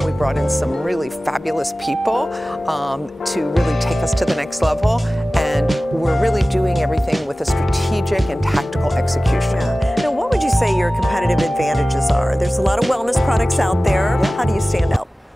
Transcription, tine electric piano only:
0.00 0.29 F#3 medium
0.00 0.29 C4 medium
0.00 0.30 D#4 medium
0.00 0.30 A4 medium
0.34 0.61 F#3 medium
0.34 0.62 C4 medium
0.34 0.62 D#4 medium
0.34 0.62 A4 medium
0.69 1.69 G3 medium
0.69 1.70 D4 medium
0.69 1.70 F4 medium
0.69 0.79 A4 medium
0.78 1.74 A#4 medium
2.13 2.87 G3 medium
2.13 2.87 F4 medium
2.13 2.87 A4 medium
2.13 2.88 A#4 medium
2.13 2.88 C5 medium
3.20 3.47 G3 medium
3.20 3.47 F4 medium
3.20 3.47 A4 medium
3.20 3.48 A#4 medium
3.20 3.48 C5 medium
3.56 4.55 A#3 medium
3.56 4.55 G4 medium
3.56 4.56 C5 medium
3.56 3.65 C#5 medium
3.65 4.59 D5 medium
5.34 6.05 A#3 medium
5.34 6.05 G4 medium
5.34 6.06 C5 medium
5.34 6.06 D5 medium
6.05 7.20 C4 medium
6.05 7.21 G4 medium
6.05 7.21 A#4 medium
6.05 7.22 F5 medium
7.47 8.07 F3 loud
7.47 8.07 E4 medium
7.47 8.08 G4 medium
7.47 8.08 A4 loud
8.55 8.75 A4 soft
8.55 8.74 D5 medium
8.76 8.90 A4 medium
8.76 8.90 E5 medium
8.91 9.10 C5 medium
8.91 9.10 F5 medium
9.11 9.45 A4 medium
9.11 9.45 E5 medium
9.25 10.24 A#3 medium
9.25 10.24 G4 medium
9.25 10.25 C5 medium
9.25 9.34 C#5 medium
9.34 10.29 D5 medium
11.02 11.74 A#3 medium
11.02 11.72 G4 medium
11.02 11.75 C5 medium
11.02 11.75 D5 medium
11.72 12.88 C4 medium
11.72 12.89 G4 medium
11.72 12.89 A#4 medium
11.72 12.89 F5 medium
13.14 13.75 F3 loud
13.14 13.75 E4 medium
13.14 13.75 G4 medium
13.14 13.76 A4 loud
13.85 14.59 F3 medium
13.85 14.60 E4 medium
13.85 14.60 G4 medium
13.85 13.95 G#4 medium
13.94 14.64 A4 loud
14.92 14.96 A#3 medium

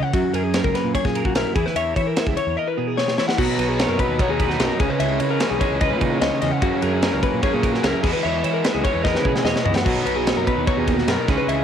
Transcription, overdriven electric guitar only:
3.37 4.16 B2 medium
3.37 4.17 F#3 loud
3.37 4.19 B3 loud
3.37 4.20 D#4 medium
4.18 4.78 B2 medium
4.18 4.78 F#3 medium
4.18 4.79 B3 medium
4.18 4.79 D#4 medium
4.79 5.59 C#3 loud
4.79 5.61 E3 loud
4.79 5.60 G#3 loud
4.79 5.59 C#4 loud
5.60 6.41 C#3 medium
5.60 6.62 E3 medium
5.60 6.62 G#3 medium
5.60 6.63 C#4 loud
6.61 7.40 F#2 medium
6.61 7.41 C#3 medium
6.61 7.43 E3 loud
6.61 7.42 A#3 medium
6.61 7.44 C#4 loud
7.41 8.01 F#2 medium
7.41 8.02 C#3 medium
7.41 8.01 E3 medium
7.41 8.03 A#3 medium
7.41 8.05 C#4 loud
8.02 8.83 E3 medium
8.02 8.83 G#3 loud
8.02 8.84 B3 loud
8.02 8.82 E4 loud
8.84 9.65 E3 medium
8.84 9.65 G#3 medium
8.84 9.86 B3 medium
8.84 9.64 E4 medium
9.84 10.65 B2 medium
9.84 10.66 F#3 loud
9.84 10.68 B3 medium
9.84 10.69 D#4 medium
10.66 11.26 B2 medium
10.66 11.27 F#3 loud
10.66 11.27 B3 loud
10.66 11.28 D#4 medium
11.27 11.64 C#3 loud
11.27 11.64 E3 loud
11.27 11.64 G#3 loud
11.27 11.64 C#4 loud

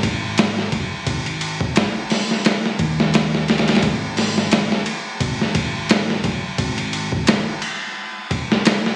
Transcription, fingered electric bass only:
0.00 0.69 G#1 medium
0.72 0.89 F#1 medium
1.07 1.73 G#1 medium
1.76 1.93 G#1 loud
2.79 3.80 D#2 medium
3.83 4.49 G#1 loud
4.52 4.69 G#1 loud
5.21 6.21 G#1 loud
6.24 6.41 F#1 medium
6.59 7.25 G#1 medium
7.27 7.44 G#1 loud

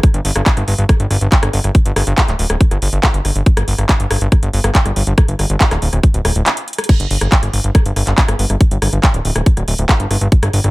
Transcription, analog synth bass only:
0.14 0.20 G1 medium
0.25 0.31 G1 loud
0.36 0.42 G1 loud
0.57 0.63 G1 medium
0.68 0.74 G1 loud
0.78 0.84 G1 loud
1.00 1.06 G1 medium
1.11 1.17 G1 loud
1.21 1.27 G1 loud
1.43 1.49 G1 medium
1.53 1.59 G1 loud
1.64 1.70 G1 loud
1.86 1.92 G1 medium
1.96 2.02 G1 loud
2.07 2.13 G1 medium
2.28 2.34 D1 medium
2.39 2.45 D1 loud
2.50 2.56 D1 medium
2.71 2.77 G1 medium
2.82 2.88 G1 loud
2.93 2.99 G1 loud
3.14 3.20 G1 medium
3.25 3.31 G1 loud
3.36 3.42 G1 loud
3.57 3.63 G1 medium
3.68 3.74 G1 loud
3.78 3.84 G1 medium
4.00 4.06 G1 medium
4.11 4.17 G1 loud
4.21 4.27 G1 loud
4.43 4.49 G1 medium
4.53 4.59 G1 loud
4.64 4.70 G1 medium
4.86 4.92 G1 medium
4.96 5.02 G1 loud
5.07 5.13 G1 loud
5.28 5.34 G1 medium
5.39 5.45 G1 loud
5.50 5.56 G1 loud
5.71 5.77 D1 medium
5.82 5.88 D1 loud
5.93 5.99 D1 loud
6.14 6.20 D1 medium
6.25 6.31 D1 loud
6.36 6.42 D1 loud
7.00 7.06 G1 medium
7.11 7.17 G1 loud
7.21 7.27 G1 medium
7.43 7.49 G1 medium
7.53 7.59 G1 loud
7.64 7.70 G1 medium
7.86 7.92 G1 medium
7.96 8.02 G1 loud
8.07 8.13 G1 medium
8.28 8.34 G1 medium
8.39 8.45 G1 loud
8.50 8.56 G1 medium
8.71 8.77 G1 medium
8.82 8.88 G1 loud
8.93 8.99 G1 medium
9.14 9.20 D1 medium
9.25 9.31 D1 loud
9.36 9.42 D1 medium
9.57 9.63 D1 medium
9.68 9.74 D1 loud
9.78 9.84 D1 loud
10.00 10.06 G1 medium
10.11 10.17 G1 loud
10.21 10.27 G1 loud
10.43 10.49 G1 medium
10.53 10.59 G1 loud
10.64 10.70 G1 loud

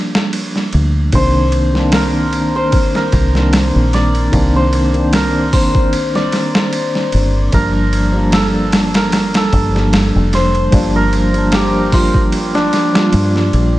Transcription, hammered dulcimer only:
1.15 2.55 C5 medium
1.94 2.96 A#4 medium
2.56 4.56 C5 medium
2.96 5.13 A#4 medium
3.94 6.15 D5 medium
4.56 5.53 C5 medium
5.14 7.53 A#4 medium
5.53 8.17 C5 medium
6.16 8.62 D5 medium
7.54 8.40 A#4 medium
8.34 9.02 A4 medium
8.96 9.43 A#4 medium
9.37 11.02 A4 medium
10.35 12.98 C5 medium
10.96 13.79 A#4 medium
11.55 13.79 G4 medium
11.93 13.79 F4 medium
12.55 13.79 D4 medium

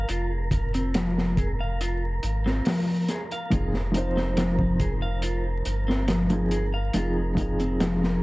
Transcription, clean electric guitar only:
0.10 0.31 F4 medium
0.75 0.94 C4 medium
0.95 1.36 F3 medium
1.38 1.51 G#4 medium
1.61 1.79 F5 medium
1.81 2.02 F4 medium
2.46 2.65 C4 medium
2.66 3.07 F3 medium
3.10 3.22 G#4 medium
3.32 3.50 F5 medium
3.52 3.73 F4 medium
4.17 4.37 C4 medium
4.37 4.78 F3 medium
4.80 4.93 G#4 medium
5.02 5.21 F5 medium
5.23 5.44 F4 medium
5.88 6.08 C4 medium
6.08 6.50 F3 medium
6.52 6.65 G#4 medium
6.74 6.93 F5 medium
6.95 7.16 F4 medium
7.60 7.80 C4 medium
7.81 8.21 F3 medium

